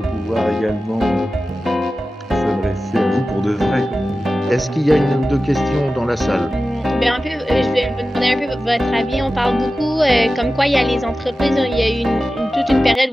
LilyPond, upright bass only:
\new Staff \with { instrumentName = "Upright bass" } { \clef bass \time 4/4 \key c \minor \tempo 4 = 185 f,2 aes,4 aes,4 | f,2 aes,4 aes,4 | g,2 b,4 b,4 | g,2 b,4 b,4 |
c,2 ees,4 g,4 | c,2 ees,4 g,4 | g,,2 b,,4 d,4 | g,,2 b,,4 d,4 |
c,2 ees,4 g,4 | c,2 ees,4 aes,,4 | }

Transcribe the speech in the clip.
pouvoir également euh, s'adresser à vous pour de vrai, comme on dit. Est-ce qu'il y a une ou deux questions dans la salle? Ben, un peu, euh, je vais vous demander un peu votre avis. On parle beaucoup euh, comme quoi il y a les entreprises, il y a eu une, toute une période